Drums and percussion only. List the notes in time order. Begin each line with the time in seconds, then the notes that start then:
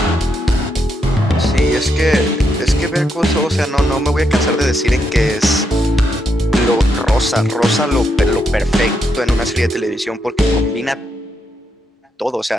0.21 closed hi-hat
0.34 closed hi-hat
0.48 kick, closed hi-hat
0.75 closed hi-hat
0.89 closed hi-hat
1.03 high tom
1.17 mid tom
1.31 mid tom
1.44 floor tom
1.58 kick, crash
1.72 closed hi-hat
1.86 closed hi-hat
1.99 closed hi-hat
2.13 snare
2.27 closed hi-hat
2.40 kick, closed hi-hat
2.54 closed hi-hat
2.68 kick, closed hi-hat
2.82 closed hi-hat
2.96 closed hi-hat
3.10 closed hi-hat
3.23 snare
3.37 closed hi-hat
3.51 open hi-hat
3.64 closed hi-hat
3.78 kick, closed hi-hat
3.92 closed hi-hat
4.06 closed hi-hat
4.19 closed hi-hat
4.34 snare, clap
4.47 closed hi-hat
4.61 closed hi-hat
4.74 closed hi-hat
4.88 kick, closed hi-hat
5.02 closed hi-hat
5.16 kick, closed hi-hat
5.30 closed hi-hat
5.43 snare, clap
5.57 closed hi-hat
5.71 open hi-hat
5.85 closed hi-hat
5.98 kick, closed hi-hat
6.12 closed hi-hat
6.26 closed hi-hat
6.40 closed hi-hat
6.54 snare, clap
6.67 closed hi-hat
6.81 kick, closed hi-hat
6.95 closed hi-hat
7.08 kick, closed hi-hat
7.22 closed hi-hat
7.36 closed hi-hat
7.50 closed hi-hat
7.63 snare, clap
7.77 closed hi-hat
7.91 open hi-hat
8.05 closed hi-hat
8.19 kick, closed hi-hat
8.33 closed hi-hat
8.46 closed hi-hat
8.60 closed hi-hat
8.74 snare, clap
8.87 closed hi-hat
9.01 closed hi-hat
9.15 closed hi-hat
9.29 kick, closed hi-hat
9.42 closed hi-hat
9.56 closed hi-hat
9.70 closed hi-hat
10.39 kick, snare, crash